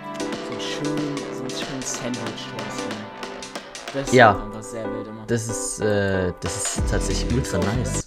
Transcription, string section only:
Already playing: D3 G3 A3 E4
1.62 C3 G3 B3 D4
6.78 D3 G3 E4 B4

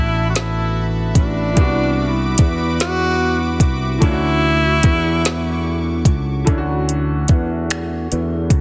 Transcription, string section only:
Already playing: F#4 E5 A5 B5
1.57 F#4 B5 D6
4.02 C#6

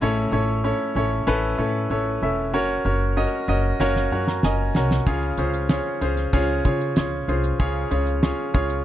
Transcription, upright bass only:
0.00 A1
0.31 A1
0.95 A1
1.27 A1
1.58 A2
1.90 A1
2.22 E1
2.53 F#1
2.85 F#1
3.48 F#1
3.80 F#1
4.11 F#2
4.43 F#1
4.74 C2
5.06 C#2
5.37 C#2
6.01 C#2
6.33 C#2
6.65 C#3
6.96 C#2
7.28 C2
7.60 C#2
7.91 C#2
8.54 C#2

